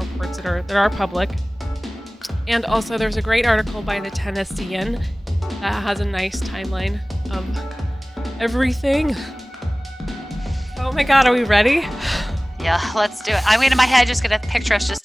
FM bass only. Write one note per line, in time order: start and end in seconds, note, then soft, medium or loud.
0.15 0.21 B1 medium
0.84 0.90 B1 medium
1.15 1.58 B1 loud
1.61 1.72 F#1 medium
2.67 2.73 E1 medium
2.98 3.53 E1 loud
3.59 3.75 E1 loud
3.82 3.88 E1 medium
4.51 4.57 E1 medium
4.81 5.24 E1 loud
5.27 5.39 E2 loud
6.34 6.40 B1 medium
6.64 7.20 B1 loud
7.25 7.41 B1 loud
7.48 7.54 B1 medium
8.17 8.23 B1 loud
8.48 8.91 B1 loud
8.93 9.05 F#1 medium
10.00 10.06 E1 medium
10.31 10.86 E1 loud
10.92 11.08 E1 loud
11.15 11.21 E1 medium
11.83 11.89 E1 loud
12.14 12.57 E1 loud
12.60 12.71 E2 medium
13.67 13.73 B1 loud
13.97 14.53 B1 loud
14.58 14.74 B1 loud
14.81 14.87 B1 medium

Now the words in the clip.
reports that are that are public, and also there's a great article by the Tennessean that has a nice timeline of everything. Oh my God, are we ready? Yeah, let's do it. I mean, in my head, just gonna picture us just